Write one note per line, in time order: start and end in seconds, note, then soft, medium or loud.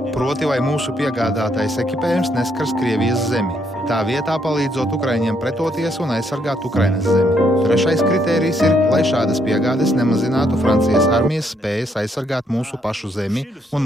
0.00 1.15 G2 soft
0.00 0.17 C4 soft
0.00 0.48 D4 soft
0.00 1.21 C5 soft
0.00 0.39 D#5 soft
0.00 0.11 D6 soft
0.18 0.51 D6 soft
0.29 0.77 C4 soft
0.39 0.71 D#5 soft
0.57 1.06 D4 soft
0.57 1.14 G5 soft
0.57 1.15 C6 soft
0.57 0.62 D6 soft
0.64 0.99 D6 soft
0.79 0.99 D#6 soft
0.90 1.19 C4 soft
1.00 1.19 D6 soft
1.20 2.93 G2 medium
1.20 1.51 F5 soft
1.39 1.70 C5 soft
1.50 1.96 C4 soft
1.60 1.90 A5 soft
1.77 2.08 C5 soft
1.98 2.29 A5 soft
2.08 2.55 C4 soft
2.18 2.49 F5 soft
2.37 2.68 A5 soft
2.56 2.76 A#5 soft
2.67 2.96 C4 soft
2.75 2.95 A5 soft
2.97 4.74 G2 medium
2.97 3.27 G5 medium
3.16 3.46 D5 soft
3.26 3.72 D4 soft
3.35 3.66 A#5 soft
3.54 3.86 D5 soft
3.74 4.06 A#5 soft
3.83 4.33 D4 soft
3.92 4.26 G5 soft
4.13 4.47 A#5 soft
4.35 4.56 C6 soft
4.47 4.98 D4 soft
4.56 4.90 A#5 soft
4.78 6.72 G2 soft
4.78 5.13 G5 soft
5.00 5.34 D5 soft
5.09 5.62 A#3 soft
5.21 5.56 A#5 soft
5.42 5.78 D5 soft
5.63 6.00 A#5 soft
5.74 6.28 D4 soft
5.87 6.23 G5 soft
6.10 6.45 A#5 soft
6.33 6.55 C6 soft
6.44 6.76 D4 soft
6.55 6.76 A#5 soft
6.74 7.05 G1 medium
6.74 7.06 G2 medium
7.05 7.35 G3 soft
7.05 7.36 A#3 medium
7.05 7.35 D4 soft
7.05 7.37 A#4 medium
7.37 7.66 G3 soft
7.37 7.66 A#3 soft
7.37 7.96 C4 medium
7.37 7.67 D4 soft
7.37 7.99 C5 medium
7.68 7.96 G3 soft
7.68 7.97 A#3 soft
7.68 7.97 D4 soft
7.99 8.27 G3 soft
7.99 8.27 A#3 soft
7.99 8.28 D4 medium
7.99 8.60 D5 medium
8.29 8.57 G3 soft
8.29 8.57 A#3 soft
8.29 8.57 D4 soft
8.60 8.89 G1 medium
8.60 8.89 G2 medium
8.60 10.04 D#4 medium
8.60 10.08 D#5 medium
8.91 9.17 D#3 soft
8.91 9.17 G3 soft
8.91 9.17 C4 soft
9.20 9.46 D#3 soft
9.20 9.47 G3 soft
9.20 9.47 C4 soft
9.48 9.75 D#3 soft
9.48 9.76 G3 soft
9.48 9.75 C4 soft
9.78 10.05 D#3 soft
9.78 10.05 G3 soft
9.78 10.05 C4 soft
10.06 10.34 D#3 soft
10.06 10.34 G3 soft
10.06 10.34 C4 soft
10.36 10.65 F1 medium
10.36 10.65 F2 medium
10.65 10.92 F3 soft
10.65 10.92 A3 soft
10.65 10.93 C4 medium
10.65 10.95 C5 medium
10.94 11.21 F3 soft
10.94 11.22 A3 soft
10.94 11.22 C4 medium
10.94 11.28 D4 medium
10.94 11.28 D5 medium
11.23 11.28 F3 soft
11.23 11.28 A3 soft
11.23 11.28 C4 soft